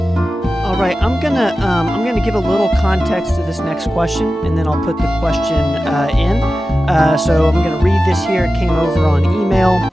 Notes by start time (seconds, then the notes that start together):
Already playing: F2 E5
0.16 A#3 D4 F4
0.44 A1 G5
0.73 A3 C#4 E4 F5
1.01 E2
1.30 A3 C#4 E4 E5
1.58 A1 G5
1.86 A3 C#4 E4 F5
2.15 A1
2.44 A3 C#4 E4 E5
2.73 D2 F5
3.00 A3 D4 F4 E5
3.29 E2 D5
3.58 A3 D4 G4 D5
3.86 A1 A4
4.14 A3 C#4 E4
4.43 E2
4.72 A3 C#4 E4
4.99 A1 F5
5.21 F5
5.26 A3 C#4 E4 E5
5.56 E2
5.83 A3 C#4 G4 D5
6.11 A1 C#5
6.41 A3 C#4 G4
6.69 C#2
6.98 A3 C#4 E4
7.25 D2 D5
7.40 E5
7.54 A3 D4 F4 F5
7.82 F2 A5
8.11 A3 D4 E4 G5
8.26 F5
8.38 A#1
8.68 A#3 D4 F4 E5
8.84 D5
8.95 F2 C#5
9.24 A#3 D4 F4
9.52 A1 A5
9.80 A3 C#4 E4 G5